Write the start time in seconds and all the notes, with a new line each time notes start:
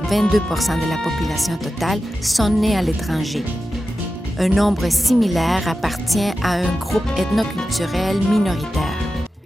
0.02 A#1 D3 F3 F4, kick, open hi-hat, claves, shekere
0.06 low conga
0.15 F#3 F#4, snare, closed hi-hat
0.19 muted fingered electric bass stroke, shekere
0.29 D#2 D#3 F3 G#3 C#4 F4, kick, closed hi-hat, shekere
0.44 closed hi-hat, shekere
0.54 D#3 A#3 A#4, kick, snare, closed hi-hat, claves, shekere
0.58 high conga
0.70 D#2, kick, snare
0.81 D#3 F#3 G#3 C#4 F4, closed hi-hat, shekere
0.96 muted fingered electric bass stroke, shekere
1.08 C#2 C#3, open hi-hat, high conga, low conga, claves, shekere
1.23 kick, snare, shekere
1.34 A#1 D3 G#3 A#3 D4 F4, snare, closed hi-hat, claves, shekere
1.49 closed hi-hat, shekere
1.60 D3, snare, closed hi-hat, shekere
1.75 A#1, snare, high conga, claves
1.87 F3 G#3 A#3 D4 G#4, closed hi-hat, shekere
2.02 snare, closed hi-hat, high conga, shekere
2.13 A#1, muted clean electric guitar stroke, kick, open hi-hat, low conga, claves, shekere
2.29 closed hi-hat, low conga, shekere
2.40 D#2 D#3 F3 G#3 C#4 F4, kick, closed hi-hat, shekere
2.55 closed hi-hat, shekere
2.65 D#3, kick, snare, closed hi-hat, high conga, claves, shekere
2.82 C#2, kick, snare, shekere
2.93 D#3 F#3 G#3 C#4 F4, closed hi-hat, shekere
3.08 snare, shekere
3.19 D#3, muted clean electric guitar stroke, closed hi-hat, high conga, low conga, claves, shekere
3.35 snare, shekere
3.44 A#1 D3 G#3 A#3 D4 F4, closed hi-hat, high conga, claves, shekere
3.61 closed hi-hat, shekere
3.72 D3, kick, snare, closed hi-hat, shekere
3.87 A#1, closed hi-hat, high conga, claves, shekere
3.98 F3 G#3 A#3 D4 F4, closed hi-hat, shekere
4.14 muted fingered electric bass stroke, high conga, shekere
4.24 A#1 D3, kick, open hi-hat, high conga, low conga, claves, shekere
4.40 muted fingered electric bass stroke, closed hi-hat, shekere
4.50 D#2 D#3 F3 G#3 C#4 F4, kick, closed hi-hat, shekere
4.68 closed hi-hat, shekere
4.78 D#3, kick, snare, closed hi-hat, high conga, claves, shekere
4.93 D#2, kick, snare
5.04 D#3 F#3 G#3 C#4 D#4, closed hi-hat, shekere
5.19 muted fingered electric bass stroke, snare, shekere
5.31 C#2 C#3 C#5, closed hi-hat, high conga, low conga, claves, shekere
5.45 snare, shekere
5.57 A#1 D3 G#3 A#3 D4 F4 F5, closed hi-hat, high conga, claves, shekere
5.71 closed hi-hat, shekere
5.84 D3 F#5, kick, snare, closed hi-hat, shekere
5.98 A#1, snare, high conga, claves, shekere
6.09 F3 G#3 A#3 D4 F4 G#5, snare, closed hi-hat, shekere
6.25 closed hi-hat, high conga, shekere
6.36 A#1 D3 A#5, kick, open hi-hat, high conga, low conga, claves, shekere
6.51 closed hi-hat, shekere
6.63 D#2 C#3 D#3 F3 G#3 C#4 F4, kick, closed hi-hat, shekere
6.78 closed hi-hat, shekere
6.89 D#3 D#4, kick, snare, closed hi-hat, high conga, claves, shekere
7.04 C#2 C#3 C#4, kick, snare, shekere
7.14 D#3 F#3 G#3 C#4 F4, closed hi-hat, shekere
7.30 snare
7.42 C#3 D#3 C#4, closed hi-hat, high conga, low conga, claves, shekere
7.57 F#3 F#4, snare, shekere
7.67 A#1 D3 G#3 A#3 D4 F4, muted clean electric guitar stroke, closed hi-hat, high conga, claves, shekere
7.71 D3
7.84 closed hi-hat, shekere
7.94 D3, kick, snare, closed hi-hat, shekere
8.09 A#1, snare, closed hi-hat, high conga, claves, shekere
8.21 F3 G#3 A#3 D4 F4, closed hi-hat, shekere
8.25 F4
8.36 D3 D4, muted fingered electric bass stroke, high conga, shekere
8.47 A#1 D3, kick, open hi-hat, low conga, claves, shekere
8.63 F3 F4, muted fingered electric bass stroke, snare, closed hi-hat, shekere
8.73 D#2 D#3 F3 F#3 G#3 C#4 F#4, kick, closed hi-hat, shekere
8.77 F#3
8.88 closed hi-hat, shekere
8.99 D#3, kick, snare, closed hi-hat, high conga, claves, shekere
9.14 D#2, kick, snare, shekere